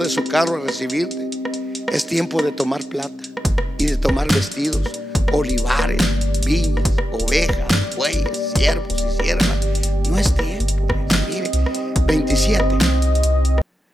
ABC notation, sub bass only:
X:1
M:4/4
L:1/16
Q:"Swing 16ths" 1/4=141
K:Gm
V:1 name="Sub bass" clef=bass
z16 | z16 | G,,, z2 D,,,4- D,,, G,, z3 G,,, z3 | G,,, z2 D,,,4- D,,, G,,,4 G,,,4 |
G,,, z2 D,,,4- D,,, G,, z3 G,,, z3 | G,,, z2 D,,,4- D,,, G,,,4 G,,,4 | C,, z2 G,,,4- G,,, G,,, z3 C,, z3 | C,, z2 G,,,4- G,,, C,,4 C,,4 |]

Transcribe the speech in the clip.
de su carro a recibirte? Es tiempo de tomar plata y de tomar vestidos, olivares, viñas, ovejas, bueyes, siervos y siervas. No es tiempo, les. Mire, 27.